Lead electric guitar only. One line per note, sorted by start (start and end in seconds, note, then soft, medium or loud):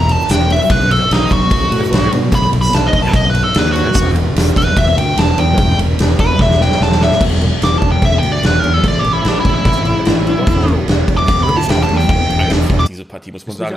0.12 0.30 A5 medium
0.31 0.50 G5 medium
0.52 0.71 E5 medium
0.71 0.91 B4 medium
0.92 1.11 A4 medium
1.13 1.31 D#4 loud
1.33 2.11 F#4 medium
2.35 2.47 B5 loud
2.61 2.74 B5 medium
2.74 2.87 A5 loud
2.88 3.01 D#5 medium
3.02 3.15 A5 loud
3.15 3.28 D#5 loud
3.30 3.42 B4 loud
3.44 3.58 A4 medium
3.58 3.70 B4 loud
3.72 4.10 F#4 loud
4.58 4.77 B4 loud
4.78 4.97 E5 loud
4.98 5.17 G5 medium
5.19 5.38 A5 loud
5.39 5.78 G5 loud
6.20 6.40 B4 loud
6.42 6.61 E5 loud
6.62 6.81 G5 loud
6.83 7.02 A5 loud
7.03 7.22 E5 loud
7.64 7.76 D6 loud
7.78 7.90 A5 medium
7.92 8.04 G5 medium
8.05 8.17 E5 medium
8.18 8.31 G5 loud
8.32 8.44 D5 loud
8.46 8.59 B4 medium
8.59 8.74 A#4 medium
8.74 8.85 A4 loud
8.88 8.99 D5 loud
8.99 9.13 G4 medium
9.13 9.28 E4 medium
9.28 9.39 D4 medium
9.40 9.52 E4 medium
9.54 10.72 E4 loud
11.17 11.42 D6 loud
11.43 11.56 B5 loud
11.56 11.69 A5 medium
11.70 11.83 G5 medium
11.83 11.96 A5 medium
11.97 12.09 G5 loud
12.10 12.49 G5 loud
12.79 12.88 D6 loud